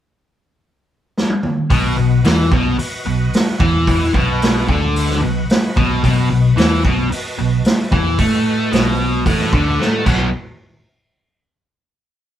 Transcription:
1.18 snare
1.30 high tom
1.43 mid tom
1.70 B1 B2 F#4 B4 D#5 F#5, kick, open hi-hat
1.97 B1 B2
2.25 E2 E3, snare, open hi-hat
2.52 B1 B2, kick
2.79 F#4 B4 D#5 F#5, muted overdriven electric guitar stroke, muted picked electric bass stroke, open hi-hat
3.06 B1 B2
3.33 snare, open hi-hat
3.60 E2 E3, kick
3.87 F#4 B4 D#5 F#5, kick, open hi-hat
4.14 B1 B2, kick
4.42 snare, open hi-hat
4.69 D2 D3, kick
4.96 F#4 B4 D#5 F#5, open hi-hat
5.11 snare
5.22 B1 B2
5.50 B5, snare, open hi-hat
5.76 B1 B2 D#5, kick
6.04 B1 B2 F#4 B4 D#5 F#5, kick, open hi-hat
6.30 B1 B2
6.57 E2 E3, snare, open hi-hat
6.85 B1 B2, kick
7.11 F#4 B4 D#5 A5, muted overdriven electric guitar stroke, muted picked electric bass stroke, open hi-hat
7.39 B1 B2
7.65 snare, open hi-hat
7.92 E2 E3, kick
8.18 A2 A3 F#4 B4 D#5 G#5, kick, open hi-hat
8.72 B1 B2, snare, open hi-hat
9.26 A1 A2 F#4 B4 D#5 F#5, kick, open hi-hat
9.41 snare
9.53 D2 D3, kick
9.79 A2 A3, snare
10.05 B1 B2 F#3 B3 F#4 B4 D#5 F#5, kick, crash

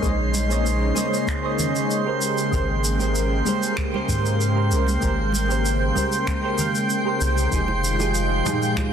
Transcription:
Already playing: C#3 G#3 C#4 D#4 C5 C6
0.01 A#1 A#3 G#4 C5 C#5 D#5, kick, shaker
0.34 high conga, shaker
0.48 A#3 G#4 C5 C#5 D#5, shaker
0.66 shaker
0.94 A#3 G#4 C5 C#5 D#5, high conga, shaker
1.14 shaker
1.28 finger snap, kick, shaker
1.42 A#3 G#4 C5 C#5 D#5
1.59 low conga, shaker
1.76 shaker
1.91 shaker
2.05 G#3 G4 A#4 C5
2.22 A#3 G5, shaker
2.38 shaker
2.51 G#1 G#3 G4 A#4 C5, kick, shaker
2.84 shaker
2.98 G#3 G4 A#4 C5, shaker
3.15 shaker
3.45 G#3 G4 A#4 C5, high conga, shaker
3.63 shaker
3.77 finger snap, kick, shaker
3.92 G#3 G4 A#4 C5, high conga
4.08 G#2, kick, low conga, shaker
4.26 shaker
4.41 shaker
4.54 G#3 G4 A#4 C5
4.72 C2, shaker
4.87 high conga, shaker
5.00 G#1 G#3 G4 A#4 C5, kick, shaker
5.32 high conga, shaker
5.48 G#3 G4 A#4 C5, shaker
5.66 shaker
5.94 G#3 G4 A#4 C5, kick, high conga, shaker
6.12 shaker
6.27 finger snap, kick, shaker
6.41 G#3 G4 A#4 C5
6.57 G#3 G4 A#4 F5, low conga, shaker
6.75 shaker
6.90 shaker
7.04 G#3 G4 A#4
7.08 C5
7.21 C2, shaker
7.38 shaker
7.51 F1 D#3 F3 G#3 D#4 F4 G4 G#4, kick, shaker
7.68 high bongo
7.84 shaker
7.98 F3 D#4 G4 G#4, high bongo, shaker
8.15 shaker
8.44 F3 D#4 G4 G#4, mid tom, high bongo, high conga, shaker
8.62 shaker
8.77 finger snap, kick, high bongo, shaker

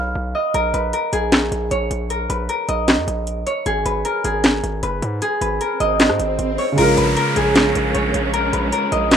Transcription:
Already playing: B1 B4 C#5 D#5 F5
0.15 B1
0.35 D#5
0.54 A#1 A#4, closed hi-hat
0.74 A#1 B4, closed hi-hat
0.93 A#4, closed hi-hat
1.13 A#1 G#4, closed hi-hat
1.32 snare, clap, closed hi-hat
1.52 A#1, closed hi-hat
1.71 A#1 C#5, closed hi-hat
1.91 A#1, closed hi-hat
2.10 A#4, closed hi-hat
2.30 A#1 B4, closed hi-hat
2.49 A#4, closed hi-hat
2.69 A#1 D#5, closed hi-hat
2.88 snare, clap, closed hi-hat
2.98 F2
3.08 A#1, closed hi-hat
3.27 closed hi-hat
3.46 C#5, closed hi-hat
3.66 G#1 G#4, closed hi-hat
3.85 G#1 B4, closed hi-hat
4.05 A#4, closed hi-hat
4.24 G#1 G#4, closed hi-hat
4.44 snare, clap, closed hi-hat
4.63 G#1, closed hi-hat
4.83 F#1 B4, closed hi-hat
5.02 G#2, closed hi-hat
5.22 G#4, closed hi-hat, swell
5.41 G#1 B4, closed hi-hat
5.61 A#4, closed hi-hat
5.80 G#1 D#5, closed hi-hat
6.00 snare, clap, closed hi-hat
6.09 G#2, cross-stick
6.19 G#1, closed hi-hat
6.39 G#1, closed hi-hat
6.58 C#5, open hi-hat
6.72 C#3 G#3
6.78 A#1 G#3 A#3 C#4 F4 A#4, closed hi-hat, crash, downlifter
6.82 A#4
6.97 A#1 B4, closed hi-hat
7.17 A#4, closed hi-hat
7.36 A#1 G#4, closed hi-hat
7.55 snare, clap, closed hi-hat
7.75 A#1, closed hi-hat
7.95 A#1 C#5, closed hi-hat
8.14 A#1, closed hi-hat
8.33 A#4, closed hi-hat
8.53 A#1 B4, closed hi-hat
8.72 A#4, closed hi-hat
8.92 A#1 D#5, closed hi-hat
9.11 snare, clap, closed hi-hat

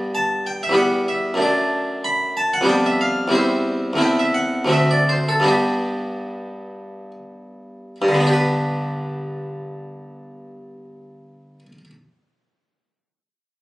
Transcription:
Already playing: G2 G3 B3 G4
0.15 A5
0.47 G5
0.63 E5
0.69 E2 G3 B3
0.74 G4 F#5
1.08 E5
1.34 F#2 A3 D4
1.42 D5
2.05 B5
2.37 A5
2.54 F#5
2.61 F2 G3 B3
2.66 D4 G5
2.86 E5
3.01 F5
3.28 E2 G3 C4
3.32 E4 C5
3.93 E2 A3 C4
3.98 E4 G5
4.19 E5
4.34 F#5
4.65 D2 A3 C4
4.69 F#4 E5
4.91 D5
5.09 C5
5.29 A4
5.40 G2 G3 B3
5.44 D4 G4
8.02 G2
8.08 D3
8.14 B3
8.20 D4
8.27 G4
8.33 B4

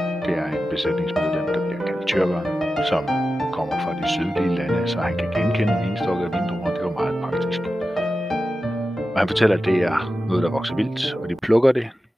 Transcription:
Already playing: F3 D4
0.22 D#3 D5
0.52 D3 C5
0.85 F3 A#4
1.16 D#3 D#5
1.33 D5
1.47 F3 A#4
1.80 G3 D4 B4
2.12 F3 C5
2.45 D#3 D5
2.61 D#5
2.76 D3 F5
3.08 C3 C4 G5
3.40 D3 A5
3.71 F3 G5
4.03 D#3 F5
4.35 F3 C4 A4
4.69 A#2 A#4
5.02 F2 C5
5.18 D5
5.35 A2 D#5
5.67 A#2 A#3 F5
6.00 D3 G5
6.33 F3 F5
6.66 D3 D5
6.99 C3 A3 A4
7.32 F3 A#4
7.65 A3 C5
7.81 D5
7.96 F3 D#5
8.30 D3 A#3 G5
8.63 A#2 D5
8.97 D3 A3 C5
9.31 A2 A4
9.66 G2 A#3 G4
10.01 A2
10.35 A#2
10.69 C3
11.04 D3

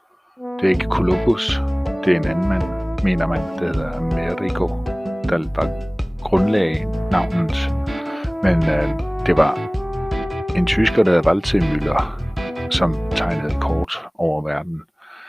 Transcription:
0.39 B3
0.74 A1 A3, kick, closed hi-hat, low conga
0.93 A2 E3, closed hi-hat
1.11 A1 C#4 E4 A4 C#5 E5, kick, closed hi-hat
1.30 closed hi-hat
1.48 C#2 C#4, kick, cross-stick, closed hi-hat
1.68 closed hi-hat
1.85 D4 A4 C#5 E5, kick, closed hi-hat, high conga
2.04 A4 C#5 E5, closed hi-hat, high conga
2.23 E4, kick, closed hi-hat, high conga, low conga
2.42 B1, closed hi-hat
2.60 A1 A4 C#5 E5, kick, closed hi-hat, high conga, low conga
2.80 closed hi-hat
2.98 G1 C#4, kick, cross-stick, closed hi-hat
3.18 closed hi-hat
3.35 A4 C#5 E5, kick, open hi-hat, high conga
3.55 closed hi-hat, high conga
3.74 E1 B3, kick, closed hi-hat, low conga
3.93 closed hi-hat
4.11 E1 G4 B4 E5, kick, closed hi-hat
4.30 closed hi-hat
4.49 A1, kick, cross-stick, closed hi-hat
4.68 closed hi-hat
4.86 G4 B4 E5, kick, closed hi-hat, high conga
5.05 G4 B4 E5, closed hi-hat, high conga
5.24 kick, closed hi-hat, high conga, low conga
5.43 G1, closed hi-hat
5.61 F#1 G4 B4 E5, kick, closed hi-hat, high conga, low conga
5.81 closed hi-hat
5.99 E1, kick, cross-stick, closed hi-hat
6.19 closed hi-hat
6.36 B3 G4 B4 E5, kick, cross-stick, open hi-hat, high conga
6.56 closed hi-hat, high conga
6.74 A1 A3, kick, closed hi-hat
6.93 A2 E3, closed hi-hat
7.12 A1 A3 C#4 E4 A4, kick, closed hi-hat
7.30 A2 E3 C#4 E4 A4, closed hi-hat
7.49 C#2 C#4, kick, cross-stick, closed hi-hat
7.69 A2 E3, closed hi-hat
7.86 A3 C#4 D4 E4 A4, kick, closed hi-hat
8.06 C#4 E4 A4, closed hi-hat
8.24 E4, kick, closed hi-hat
8.43 B1 A2 E3, closed hi-hat
8.61 A1 A3 C#4 E4 A4, kick, closed hi-hat
8.81 A2 E3 C#4 E4 A4, closed hi-hat
8.99 G1 F#4, kick, cross-stick, closed hi-hat
9.19 A2 E3, closed hi-hat
9.36 A3 C#4 E4 A4, kick, open hi-hat
9.56 A2 E3 C#4 E4 A4, closed hi-hat
9.74 E1 G4, kick, closed hi-hat
9.93 E2 B2, closed hi-hat
10.11 E1 G3 B3 E4 G4 B4, kick, closed hi-hat
10.30 E2 B2 E4 G4 B4, closed hi-hat
10.48 A1, kick, cross-stick, closed hi-hat
10.68 E2 B2, closed hi-hat
10.86 G3 B3 E4 G4 B4, kick, closed hi-hat
11.05 E4 G4 B4, closed hi-hat
11.23 kick, closed hi-hat
11.43 G1 E2 B2, closed hi-hat
11.61 F#1 G3 B3 E4 G4 B4, kick, closed hi-hat
11.81 E2 B2 E4 G4 B4, closed hi-hat
11.99 E1, kick, cross-stick, closed hi-hat
12.19 E2 B2, closed hi-hat
12.36 G3 B3 E4 G4 B4, kick, closed hi-hat
12.55 E2 B2 E4 G4 B4, closed hi-hat
12.74 A1 A3, kick, closed hi-hat, low conga
12.93 A2 E3, closed hi-hat
13.11 A1 A3 C#4 E4 A4 C#5 E5, kick, closed hi-hat
13.30 A2 E3 C#4 E4 A4, cross-stick, closed hi-hat
13.49 C#2 C#4, kick, cross-stick, closed hi-hat
13.69 A2 E3, closed hi-hat

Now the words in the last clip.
Det er ikke Columbus, det er en anden mand, mener man, der hedder Amerigo, der var grundlag navnet. Men øh, det var en tysker, der hedder Walter Müller, som tegnede kort over verden.